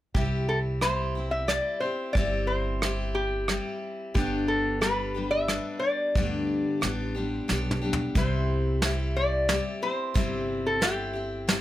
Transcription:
0.14 1.58 C2 medium
0.14 0.82 C3 medium
0.14 0.82 G3 medium
0.14 0.82 C4 medium
0.14 0.83 E4 medium
0.14 0.48 G4 medium
0.14 0.85 G4 medium
0.14 kick medium
0.49 0.58 A4 medium
0.81 1.15 G3 medium
0.81 1.16 C4 medium
0.81 1.16 E4 medium
0.81 1.28 C5 medium
0.81 cross-stick medium
0.86 1.14 G4 medium
1.15 1.47 C4 soft
1.15 1.49 E4 soft
1.15 1.49 G4 soft
1.31 1.49 E5 medium
1.48 1.81 G3 soft
1.48 1.82 C4 soft
1.48 1.82 E4 soft
1.48 1.81 G4 soft
1.48 1.80 D5 medium
1.48 cross-stick medium
1.80 2.16 E4 soft
1.80 2.15 G4 soft
1.80 2.16 C5 medium
1.85 2.15 C4 soft
2.13 3.58 G1 medium
2.13 2.82 C3 medium
2.13 2.81 G3 medium
2.13 2.82 C4 medium
2.13 2.82 E4 medium
2.13 2.48 D5 medium
2.13 kick loud
2.18 2.84 G4 medium
2.47 3.17 C5 medium
2.82 3.47 G3 medium
2.82 3.48 C4 medium
2.82 3.48 E4 medium
2.82 3.51 G4 medium
2.82 cross-stick medium
3.15 3.78 G4 medium
3.48 4.15 G3 soft
3.48 4.15 C4 soft
3.48 4.16 E4 medium
3.48 4.16 G4 medium
3.48 cross-stick medium
4.14 5.58 G1 medium
4.14 4.82 G2 medium
4.14 4.82 D3 medium
4.14 4.81 G3 medium
4.14 4.81 B3 medium
4.14 4.82 D4 medium
4.14 4.46 G4 medium
4.14 4.84 G4 medium
4.14 kick loud
4.48 4.81 A4 medium
4.81 5.15 G3 medium
4.81 5.15 B3 medium
4.81 5.15 D4 medium
4.81 5.13 G4 medium
4.81 5.33 B4 medium
4.81 cross-stick medium
5.14 5.47 G3 soft
5.14 5.48 B3 soft
5.14 5.49 D4 soft
5.14 5.48 G4 soft
5.31 5.83 E5 loud
5.48 6.16 G3 soft
5.48 6.16 B3 medium
5.48 6.16 D4 medium
5.48 6.18 G4 medium
5.48 cross-stick medium
5.79 7.08 D5 medium
6.15 6.63 D2 medium
6.15 6.82 G2 medium
6.15 6.83 D3 medium
6.15 6.80 G3 medium
6.15 6.81 B3 medium
6.15 6.83 D4 medium
6.15 6.83 G4 medium
6.15 kick loud
6.81 7.39 A1 medium
6.81 7.15 G3 medium
6.81 7.15 B3 medium
6.81 7.15 D4 medium
6.81 7.13 G4 medium
6.81 cross-stick medium
7.08 7.77 C5 medium
7.15 7.47 G3 soft
7.15 7.48 B3 soft
7.15 7.49 D4 soft
7.15 7.48 G4 soft
7.48 8.06 B1 medium
7.48 7.82 G3 medium
7.48 7.82 B3 medium
7.48 7.81 D4 medium
7.48 7.80 G4 medium
7.48 snare soft
7.71 mid tom medium
7.82 8.15 G3 soft
7.82 8.16 B3 soft
7.82 8.16 D4 soft
7.82 8.15 G4 soft
7.93 floor tom medium
8.15 9.58 C2 medium
8.15 8.82 C3 medium
8.15 8.82 G3 medium
8.15 8.82 C4 medium
8.15 8.83 E4 medium
8.15 8.85 G4 medium
8.15 9.12 C5 medium
8.15 kick loud
8.15 closed hi-hat medium
8.82 9.48 G3 medium
8.82 9.49 C4 medium
8.82 9.49 E4 medium
8.82 9.52 G4 medium
8.82 snare medium
8.82 closed hi-hat medium
9.16 9.78 D5 medium
9.48 9.82 G3 medium
9.48 9.83 C4 medium
9.48 9.82 E4 medium
9.48 9.81 G4 medium
9.48 snare medium
9.48 closed hi-hat medium
9.82 10.14 C4 soft
9.82 10.15 E4 soft
9.82 10.15 G4 soft
9.82 10.68 C5 medium
10.14 11.58 G1 medium
10.14 10.81 C3 medium
10.14 10.81 G3 medium
10.14 10.81 C4 medium
10.14 10.82 E4 medium
10.14 10.84 G4 medium
10.14 kick loud
10.14 closed hi-hat medium
10.67 10.83 A4 medium
10.81 11.15 G3 medium
10.81 11.15 C4 medium
10.81 11.14 E4 medium
10.81 11.60 G4 medium
10.81 11.12 G4 medium
10.81 snare medium
10.81 closed hi-hat medium
11.13 11.47 C4 soft
11.13 11.49 E4 soft
11.13 11.47 G4 soft
11.48 11.60 G3 medium
11.48 11.60 C4 medium
11.48 11.60 E4 medium
11.48 11.60 G4 medium
11.48 snare medium
11.48 closed hi-hat medium

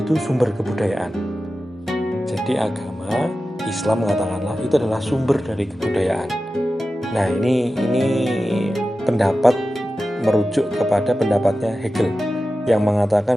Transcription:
0.00 0.13 A#2 medium
0.00 0.61 G#3 medium
0.00 0.61 D4 medium
0.00 0.15 D#4 medium
0.00 0.61 G4 medium
0.15 1.11 A#2 medium
0.15 1.59 F4 medium
0.65 1.10 G#3 medium
0.65 1.10 D4 soft
0.65 1.10 G4 medium
1.14 2.09 F2 medium
1.14 1.62 G#3 medium
1.14 1.62 D4 medium
1.14 1.63 G4 medium
1.86 2.56 F#3 medium
1.86 2.57 B3 medium
1.86 2.57 C#4 medium
1.86 2.37 F#4 medium
2.12 3.07 A2 medium
2.37 3.11 G#4 medium
2.61 3.06 F#3 soft
2.61 3.06 B3 medium
2.61 3.06 C#4 medium
3.09 3.82 E3 medium
3.09 3.79 F#3 soft
3.09 3.80 B3 medium
3.09 3.80 C#4 soft
3.09 3.61 F#4 medium
3.59 4.08 C#4 medium
3.83 4.53 E3 medium
3.83 4.53 A3 medium
3.83 4.53 C#4 medium
4.08 5.04 F#2 medium
4.08 5.52 D#4 medium
4.57 5.02 E3 soft
4.57 5.02 A3 medium
4.57 5.02 C#4 medium
5.05 6.01 F2 medium
5.05 5.55 D#3 medium
5.05 5.55 A3 medium
5.80 6.49 B3 soft
5.80 6.50 C#4 medium
5.80 6.29 F#4 medium
5.80 6.50 G#4 medium
6.05 7.00 E3 medium
6.30 6.75 G#4 loud
6.54 7.02 B3 medium
6.54 7.03 C#4 medium
6.54 7.03 G#4 medium
6.80 7.04 E4 medium
7.02 7.98 B2 medium
7.02 7.48 C#4 medium
7.26 7.72 B3 medium
7.26 7.72 C#4 medium
7.26 7.72 G#4 medium
7.76 8.46 G3 medium
7.76 8.46 C#4 medium
7.76 8.02 D#4 medium
7.76 8.46 F#4 medium
8.00 8.96 A2 medium
8.00 8.26 E4 medium
8.26 8.75 F#4 medium
8.50 8.83 G3 medium
8.50 8.83 C#4 medium
8.50 8.83 F#4 medium
8.75 9.69 G#4 medium
8.99 9.94 C3 medium
8.99 9.13 A#3 medium
8.99 9.13 E4 soft
8.99 9.13 G#4 medium
9.24 9.93 A#3 medium
9.24 9.93 E4 medium
9.24 9.94 G#4 medium
9.50 9.72 G4 medium
9.75 9.97 G4 medium
9.97 10.93 F3 medium
9.97 10.67 A#3 soft
9.97 10.67 D#4 medium
9.97 10.23 F4 medium
9.97 10.67 G#4 medium
10.24 10.72 D#4 medium
10.71 11.40 A#3 medium
10.71 11.40 D#4 medium
10.71 11.22 D#4 medium
10.71 11.40 G#4 medium
10.96 11.91 C3 medium
11.22 11.95 G4 medium
11.44 11.76 A#3 medium
11.44 11.76 D#4 soft
11.94 12.89 C3 medium
11.94 12.63 F#3 medium
11.94 12.63 A#3 soft
11.94 12.63 D#4 medium
11.94 12.19 F#4 medium
12.19 12.90 D#4 medium
12.67 12.90 C4 medium
12.67 12.90 D#4 medium
12.67 12.90 A4 medium

